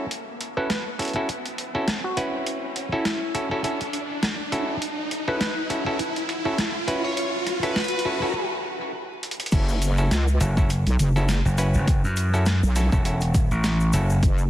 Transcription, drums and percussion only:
0.11 closed hi-hat
0.41 closed hi-hat
0.70 snare, closed hi-hat
0.99 closed hi-hat
1.02 closed hi-hat
1.05 closed hi-hat
1.08 closed hi-hat
1.09 closed hi-hat
1.13 closed hi-hat
1.29 closed hi-hat
1.45 closed hi-hat
1.58 closed hi-hat
1.88 snare, closed hi-hat
2.17 closed hi-hat
2.47 closed hi-hat
2.76 closed hi-hat
3.05 snare, closed hi-hat
3.35 closed hi-hat
3.64 closed hi-hat
3.81 closed hi-hat
3.93 closed hi-hat
4.23 snare, closed hi-hat
4.52 closed hi-hat
4.82 closed hi-hat
5.11 closed hi-hat
5.41 snare, closed hi-hat
5.70 closed hi-hat
5.99 closed hi-hat
6.16 closed hi-hat
6.29 closed hi-hat
6.58 snare, closed hi-hat
6.88 closed hi-hat
7.17 closed hi-hat
7.47 cross-stick, closed hi-hat
7.63 closed hi-hat
7.76 snare, closed hi-hat
7.80 closed hi-hat
7.84 closed hi-hat
7.88 closed hi-hat
7.99 closed hi-hat
9.23 closed hi-hat
9.31 closed hi-hat
9.40 closed hi-hat
9.46 closed hi-hat
9.52 kick, closed hi-hat, crash, shaker
9.69 shaker
9.82 closed hi-hat, shaker
9.97 shaker
10.11 snare, closed hi-hat, shaker
10.28 shaker
10.41 closed hi-hat, shaker
10.57 kick, shaker
10.70 closed hi-hat, shaker
10.87 closed hi-hat, shaker
10.99 closed hi-hat, shaker
11.16 shaker
11.28 snare, closed hi-hat, shaker
11.46 shaker
11.58 closed hi-hat, shaker
11.74 shaker
11.88 kick, closed hi-hat, shaker
12.04 shaker
12.17 closed hi-hat, shaker
12.34 shaker
12.46 snare, closed hi-hat, shaker
12.63 shaker
12.76 snare, closed hi-hat, shaker
12.92 kick, shaker
13.05 closed hi-hat, shaker
13.21 closed hi-hat, shaker
13.34 kick, closed hi-hat, shaker
13.51 shaker
13.64 snare, closed hi-hat, shaker
13.80 shaker
13.93 closed hi-hat, shaker
14.10 shaker
14.23 kick, closed hi-hat, shaker
14.38 shaker

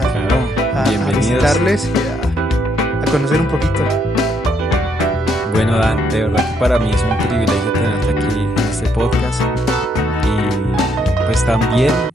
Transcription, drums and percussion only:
0.02 kick, closed hi-hat
0.30 kick, closed hi-hat
0.58 closed hi-hat
0.86 snare, closed hi-hat, tambourine
1.13 closed hi-hat
1.40 kick, closed hi-hat
1.68 closed hi-hat
1.84 snare
1.96 snare, closed hi-hat, tambourine
2.23 kick, closed hi-hat
2.51 kick, closed hi-hat
2.79 closed hi-hat
3.06 snare, closed hi-hat, tambourine
3.34 closed hi-hat
3.62 kick, closed hi-hat
3.90 closed hi-hat
4.17 snare, closed hi-hat, tambourine
4.45 kick, closed hi-hat
4.72 kick, closed hi-hat
5.00 closed hi-hat
5.27 snare, closed hi-hat, tambourine
5.55 closed hi-hat
5.83 kick, closed hi-hat
6.10 closed hi-hat
6.37 snare, closed hi-hat, tambourine
6.65 kick, closed hi-hat
6.93 kick, closed hi-hat
7.20 closed hi-hat
7.47 snare, closed hi-hat, tambourine
7.75 closed hi-hat
8.02 kick, closed hi-hat
8.30 closed hi-hat
8.58 snare, closed hi-hat, tambourine
8.85 kick, closed hi-hat
9.13 kick, closed hi-hat
9.40 closed hi-hat
9.56 snare
9.67 snare, closed hi-hat, tambourine
9.95 closed hi-hat
10.23 kick, closed hi-hat
10.51 closed hi-hat
10.79 snare, closed hi-hat, tambourine
11.06 kick, closed hi-hat
11.34 kick, closed hi-hat
11.62 closed hi-hat
11.77 snare
11.89 snare, closed hi-hat, tambourine

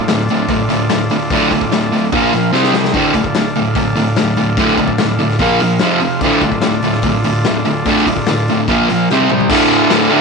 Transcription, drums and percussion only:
0.08 snare, open hi-hat
0.29 open hi-hat
0.49 kick, open hi-hat
0.69 open hi-hat
0.89 snare, open hi-hat
1.10 open hi-hat
1.30 kick, open hi-hat
1.51 kick, open hi-hat
1.61 kick
1.72 snare, open hi-hat
1.93 open hi-hat
2.13 kick, open hi-hat
2.33 open hi-hat
2.54 snare
2.63 snare
2.73 snare
2.84 snare
2.94 kick, open hi-hat
3.14 kick, open hi-hat
3.24 kick
3.34 snare, open hi-hat
3.55 open hi-hat
3.75 kick, open hi-hat
3.96 open hi-hat
4.16 snare, open hi-hat
4.36 open hi-hat
4.57 kick, open hi-hat
4.68 snare
4.77 kick, open hi-hat
4.88 kick
4.98 snare, open hi-hat
5.19 open hi-hat
5.30 snare
5.39 kick, open hi-hat
5.60 open hi-hat
5.79 snare, open hi-hat
6.00 open hi-hat
6.21 kick, open hi-hat
6.41 kick, open hi-hat
6.52 kick
6.61 snare, open hi-hat
6.82 open hi-hat
6.92 snare
7.02 kick, open hi-hat
7.24 open hi-hat
7.44 snare, open hi-hat
7.65 open hi-hat
7.85 kick, open hi-hat
7.97 snare
8.07 kick, open hi-hat
8.17 kick
8.26 snare, open hi-hat
8.48 open hi-hat
8.68 kick, open hi-hat
8.89 open hi-hat
9.10 snare
9.20 high tom
9.30 mid tom
9.40 floor tom
9.50 kick, crash
9.90 snare, open hi-hat

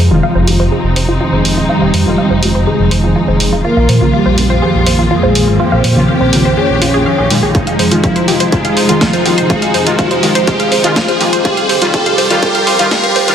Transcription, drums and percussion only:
0.47 open hi-hat
0.96 open hi-hat
1.45 open hi-hat
1.94 open hi-hat
2.43 open hi-hat
2.91 open hi-hat
3.40 open hi-hat
3.89 open hi-hat
4.38 open hi-hat
4.87 open hi-hat
5.35 open hi-hat
5.84 open hi-hat
6.33 open hi-hat
6.82 open hi-hat
7.30 open hi-hat
7.55 kick, closed hi-hat
7.67 closed hi-hat
7.79 open hi-hat
7.91 closed hi-hat
8.04 kick, closed hi-hat
8.16 closed hi-hat
8.28 open hi-hat
8.40 closed hi-hat
8.52 kick, closed hi-hat
8.65 closed hi-hat
8.77 open hi-hat
8.89 closed hi-hat
9.01 kick, snare, closed hi-hat
9.13 closed hi-hat
9.26 open hi-hat
9.38 closed hi-hat
9.50 kick, closed hi-hat
9.62 closed hi-hat
9.74 open hi-hat
9.87 closed hi-hat
9.99 kick, closed hi-hat
10.11 closed hi-hat
10.23 open hi-hat
10.35 closed hi-hat
10.47 kick, closed hi-hat
10.60 closed hi-hat
10.72 open hi-hat
10.84 closed hi-hat
10.96 kick, snare, closed hi-hat
11.08 closed hi-hat
11.21 open hi-hat
11.33 closed hi-hat
11.45 kick, closed hi-hat
11.57 closed hi-hat
11.69 open hi-hat
11.82 closed hi-hat
11.94 kick, closed hi-hat
12.06 closed hi-hat
12.18 open hi-hat
12.30 closed hi-hat
12.43 kick, closed hi-hat
12.55 closed hi-hat
12.67 open hi-hat
12.79 closed hi-hat
12.91 kick, snare, closed hi-hat
13.04 closed hi-hat
13.16 open hi-hat
13.28 closed hi-hat

